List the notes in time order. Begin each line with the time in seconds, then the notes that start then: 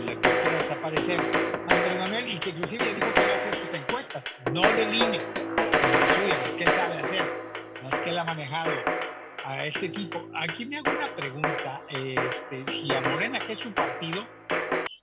Already playing: A1
0.08 kick
0.23 snare, closed hi-hat
0.46 snare
0.60 A1, kick, closed hi-hat
0.97 A1, kick, closed hi-hat
1.19 snare
1.33 snare, closed hi-hat
1.54 A1, kick
1.70 snare, closed hi-hat
1.90 closed hi-hat
2.06 closed hi-hat
2.42 closed hi-hat
2.63 kick
2.79 A1, snare, closed hi-hat
3.01 snare
3.16 snare, closed hi-hat
3.53 A1, kick, closed hi-hat
3.74 closed hi-hat
3.89 kick, closed hi-hat
4.10 closed hi-hat
4.26 closed hi-hat
4.46 A1, kick
4.63 snare, closed hi-hat
4.99 snare, closed hi-hat
5.20 closed hi-hat
5.36 A1, closed hi-hat
5.58 snare
5.72 snare, closed hi-hat
5.82 snare, closed hi-hat
5.93 snare, closed hi-hat
6.00 snare, closed hi-hat
6.08 snare, closed hi-hat
6.31 snare
6.45 A1, closed hi-hat
6.66 snare, closed hi-hat
6.82 A1, closed hi-hat
7.03 snare
7.18 snare, closed hi-hat
7.55 closed hi-hat
7.76 closed hi-hat
7.91 snare, closed hi-hat
8.28 closed hi-hat
8.65 snare, closed hi-hat
8.87 snare
9.01 closed hi-hat
9.38 closed hi-hat
9.59 closed hi-hat
9.75 A1, closed hi-hat
9.96 closed hi-hat
10.12 closed hi-hat
10.49 closed hi-hat
10.85 snare, closed hi-hat
11.06 closed hi-hat
11.22 closed hi-hat
11.44 snare
11.58 closed hi-hat
11.95 closed hi-hat
12.17 snare
12.32 closed hi-hat
12.67 A1, closed hi-hat
12.90 snare
13.04 snare, closed hi-hat
13.40 closed hi-hat
13.61 closed hi-hat
13.77 snare, closed hi-hat
14.13 closed hi-hat
14.50 snare, closed hi-hat
14.72 snare